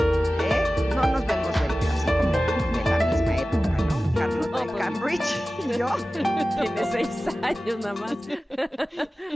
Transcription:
Already playing: string section G4
0.00 log drum bass E2, string section E3 A#3 A5, synth pluck E4 A4 A#4 D5, grand piano A#4
0.13 shaker
0.25 shaker
0.39 synth pluck E4 A4 A#4 D5, cross-stick, high agogo, shaker
0.51 grand piano D5, kick, shaker
0.65 high agogo, shaker
0.77 log drum bass C2, synth pluck E4 A4 A#4 D5, shaker
0.91 cross-stick, shaker
1.03 synth pluck E4 A4 A#4 D5, grand piano G5, kick, shaker
1.17 shaker
1.29 log drum bass E2, grand piano E5, cross-stick, high agogo, shaker
1.43 synth pluck E4 A4 A#4 D5, shaker
1.55 log drum bass C2, kick, clap, low woodblock, shaker
1.69 synth pluck E4 A4 A#4 D5, cross-stick, high agogo, shaker
1.81 log drum bass D2, open hi-hat, shaker
1.96 shaker
2.07 log drum bass E2, synth pluck E4 A4 A#4 D5, grand piano D5, kick, high agogo, shaker
2.22 mid tom, shaker
2.34 grand piano C5, shaker
2.48 synth pluck E4 A4 A#4 D5, cross-stick, high agogo, shaker
2.59 kick, shaker
2.74 high agogo, shaker
2.86 log drum bass E2, synth pluck E4 A4 A#4 D5, grand piano D5, shaker
3.00 grand piano E5, shaker
3.12 log drum bass E2, synth pluck E4 A4 A#4 D5, kick, high tom, shaker
3.26 log drum bass E2, high tom, shaker
3.38 high agogo, shaker
3.52 log drum bass D2, synth pluck E4 A4 A#4 D5, mid tom, shaker
3.64 log drum bass E2, kick, mid tom, low woodblock, shaker
3.78 log drum bass D2, synth pluck E4 A4 A#4 D5, mid tom, high agogo, shaker
3.90 floor tom, open hi-hat, shaker
4.05 log drum bass E2, floor tom, shaker
4.14 string section G2 F3 A#3 A5, fm electric piano G3 A#3 F4, grand piano A#4, high agogo, shaker
4.19 fm electric piano A5
4.31 shaker
4.42 shaker
4.57 high agogo, shaker
4.68 low woodblock, shaker
4.83 high agogo, shaker
4.95 shaker
5.09 shaker
5.20 grand piano D5, shaker
5.35 shaker
5.46 high agogo, shaker
5.61 shaker
5.73 shaker
5.87 high agogo, shaker
5.99 shaker
6.13 shaker
6.23 fm electric piano G3 A#3 F4, string section G4, grand piano G5, high agogo, shaker
6.27 fm electric piano G4
6.40 shaker
6.51 shaker
6.66 high agogo, shaker
6.77 grand piano F5, low woodblock, shaker
6.91 high agogo, shaker
7.04 shaker
7.17 shaker
7.30 shaker
7.44 shaker
7.55 high agogo, shaker
7.70 shaker
7.82 shaker
7.96 high agogo, shaker
8.08 shaker
8.22 shaker

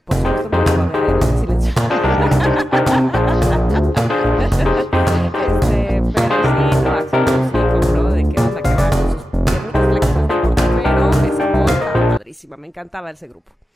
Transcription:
0.11 analog synth bass F1, cajon bass
0.24 tine electric piano D#4 G4 G#4 C5, cajon slap
0.39 cajon slap
0.53 analog synth bass F2, tine electric piano D#4 G4 G#4 C5, cajon slap
0.66 analog synth bass F2, cajon bass, cajon slap
0.80 cajon slap
0.94 tine electric piano D#4 G4 G#4 C5, cajon slap
1.08 analog synth bass F1, cajon slap
1.21 analog synth bass A#1, cajon bass
1.35 cajon slap
1.49 analog synth bass A#1, cajon slap
1.63 cajon slap
1.76 analog synth bass A#2, cajon bass, cajon slap
1.90 tine electric piano D4 F4 G#4 C5, cajon slap
2.03 analog synth bass C2, tine electric piano D4 D#4 G4 A#4, cajon slap
2.18 analog synth bass C#2, cajon slap
2.31 analog synth bass C2, cajon bass
2.45 tine electric piano D4 D#4 G4 C5, cajon slap
2.59 cajon slap
2.72 analog synth bass C3, tine electric piano D4 D#4 G4 A#4, cajon slap
2.86 analog synth bass C3, cajon bass, cajon slap
3.00 cajon slap
3.13 analog synth bass A#1, tine electric piano D4 F4 G#4 C5, cajon slap
3.28 cajon slap
3.42 cajon bass
3.56 cajon slap
3.69 analog synth bass D2, cajon slap
3.83 cajon slap
3.97 analog synth bass A#2, cajon bass, cajon slap
4.10 tine electric piano D4 F4 G#4 C5, cajon slap
4.24 analog synth bass A#1, cajon slap
4.38 analog synth bass F#1, cajon slap
4.52 analog synth bass F1, cajon bass
4.65 tine electric piano D#4 G4 G#4 C5, cajon slap
4.80 cajon slap
4.93 analog synth bass F2, tine electric piano D#4 G4 G#4 C5, cajon slap
5.07 analog synth bass F2, cajon bass, cajon slap
5.20 cajon slap
5.34 tine electric piano D#4 G4 G#4 C5, cajon slap
5.48 analog synth bass F1, cajon slap
5.62 analog synth bass A#1, cajon bass
5.76 cajon slap
5.89 analog synth bass A#1, cajon slap
6.04 cajon slap
6.17 analog synth bass A#2, cajon bass, cajon slap
6.30 tine electric piano D4 F4 G#4 C5, cajon slap
6.44 analog synth bass C2, tine electric piano D4 D#4 G4 A#4, cajon slap
6.58 analog synth bass C#2, cajon slap
6.72 analog synth bass C2, cajon bass
6.85 tine electric piano D4 D#4 G4 A#4, cajon slap
7.00 cajon slap
7.13 analog synth bass C3, tine electric piano D4 D#4 G4 A#4, cajon slap
7.27 analog synth bass C3, cajon bass, cajon slap
7.40 cajon slap
7.54 analog synth bass A#1, tine electric piano D4 F4 G#4 C5, cajon slap
7.68 cajon slap
7.82 cajon bass
7.96 cajon slap
8.09 analog synth bass D2, cajon slap
8.24 cajon slap
8.37 analog synth bass A#2, tine electric piano G#4 D5, cajon bass, cajon slap
8.51 cajon slap
8.64 analog synth bass A#1, tine electric piano C5 F5, cajon bass
8.78 analog synth bass F#1, tine electric piano G#4 D5, cajon bass
8.92 analog synth bass F1, cajon bass
9.06 cajon slap
9.20 cajon slap
9.33 analog synth bass F1, cajon slap
9.47 cajon bass, cajon slap
9.60 cajon slap
9.74 analog synth bass C2, tine electric piano D#4 G4 G#4 C5, cajon slap
9.88 cajon slap
10.02 analog synth bass A#1, cajon bass
10.16 analog synth bass D2, cajon slap
10.29 tine electric piano D4 F4 G#4 C5, cajon slap
10.43 analog synth bass A#1, cajon slap
10.57 analog synth bass A#1, tine electric piano D4 F4 G#4 C5, cajon bass, cajon slap
10.72 cajon slap
10.84 analog synth bass C2, tine electric piano D4 D#4 G4 A#4, cajon slap
10.99 cajon slap
11.12 cajon bass
11.26 cajon slap
11.40 tine electric piano D5 G5, cajon slap
11.54 analog synth bass C2, cajon slap
11.67 tine electric piano C5 F5, cajon bass, cajon slap
11.81 tine electric piano A#4 D#5, cajon slap
11.95 analog synth bass A#1, tine electric piano C4 F4 G#4 C5, cajon slap
12.01 tine electric piano D4
12.09 cajon slap

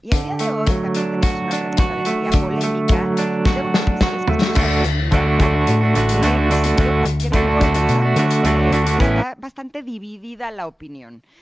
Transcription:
0.12 clean electric guitar D3, kick, closed hi-hat
0.39 clean electric guitar A3, closed hi-hat
0.66 clean electric guitar F#3, kick, closed hi-hat
0.95 clean electric guitar D4, closed hi-hat
1.22 clean electric guitar F#4, kick, closed hi-hat
1.51 clean electric guitar D4, closed hi-hat
1.77 clean electric guitar F#4, kick, closed hi-hat
2.05 clean electric guitar A3, closed hi-hat
2.32 clean electric guitar D3, kick, closed hi-hat
2.61 clean electric guitar A3, closed hi-hat
2.88 clean electric guitar F#3, kick, closed hi-hat
3.17 clean electric guitar D4, closed hi-hat
3.45 clean electric guitar F#4, kick, snare
3.74 clean electric guitar D4, snare
3.87 kick
4.01 clean electric guitar F#4, kick, snare
4.28 clean electric guitar A3, floor tom
4.42 snare
4.55 picked electric bass D2, clean electric guitar D3 A3 D4 F#4, kick, crash
4.84 picked electric bass D2, closed hi-hat
5.11 picked electric bass D2, clean electric guitar D3 A3 D4, kick, closed hi-hat
5.15 clean electric guitar F#4
5.25 clean electric guitar A3 D4 F#4
5.39 picked electric bass D2, clean electric guitar D3 A3 D4 F#4, kick, closed hi-hat
5.53 clean electric guitar A3 D4 F#4
5.67 picked electric bass A2, closed hi-hat
5.81 clean electric guitar D4 F#4
5.85 clean electric guitar A3
5.94 picked electric bass A1, clean electric guitar D3 A3 D4 F#4, closed hi-hat
6.09 closed hi-hat
6.21 picked electric bass D2, clean electric guitar D3 A3 D4 F#4, closed hi-hat
6.36 clean electric guitar A3 D4 F#4
6.50 clean electric guitar D3 A3 D4 F#4, closed hi-hat
6.64 clean electric guitar A3 D4 F#4, closed hi-hat
6.77 picked electric bass D2, clean electric guitar D3 A3 D4 F#4, kick, closed hi-hat
7.05 picked electric bass D2, closed hi-hat
7.20 closed hi-hat
7.32 picked electric bass D2, clean electric guitar D3 A3 D4, kick, closed hi-hat
7.36 clean electric guitar F#4
7.47 clean electric guitar A3 D4 F#4
7.60 picked electric bass D2, clean electric guitar D3 A3 D4 F#4, kick, closed hi-hat
7.74 clean electric guitar A3 D4 F#4, closed hi-hat
7.89 picked electric bass B2, closed hi-hat
8.02 clean electric guitar A3 D4 F#4
8.16 picked electric bass D3, clean electric guitar D3 A3 D4 F#4, closed hi-hat
8.31 closed hi-hat
8.43 picked electric bass D2, clean electric guitar D3 A3 D4 F#4, closed hi-hat
8.56 clean electric guitar D4 F#4
8.60 clean electric guitar A3
8.70 picked electric bass D2, clean electric guitar D3 A3 D4 F#4, closed hi-hat
8.84 clean electric guitar A3 D4 F#4, closed hi-hat
8.99 picked electric bass A1, clean electric guitar A2 E3 B3 C#4 E4, kick, closed hi-hat

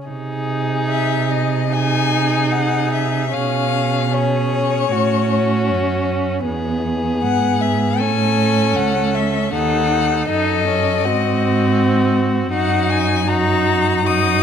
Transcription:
0.08 cello C3, viola D#4, violin G#4
0.89 violin E5
1.31 violin D#5
1.73 viola D#4, violin G#4 G#5
2.52 violin F#5
2.93 violin E5
3.32 cello B2, viola C#4, violin G#4 F5
4.12 viola C#4, violin G#4 C#5
4.90 cello A2, viola C#4, violin F#4
5.70 cello F#2
6.46 cello E2, viola B3, violin G#4
7.23 cello G#2, violin F#5
7.61 violin E5
7.98 cello A2, viola C#4, violin A4 G#5
8.76 cello C#2, violin F#5
9.15 violin E5
9.53 cello D#2, viola D#4, violin A4 F#5
10.29 cello F#2, viola D#4, violin A4 D#5
10.67 viola C#4
11.05 cello G#2, viola C4, violin F#4
12.53 cello F#2, viola D#4, violin F#4 F#5
12.90 violin G#5
13.27 viola D#4, violin F#4 A#5
14.07 viola D#4, violin F#4 D#6

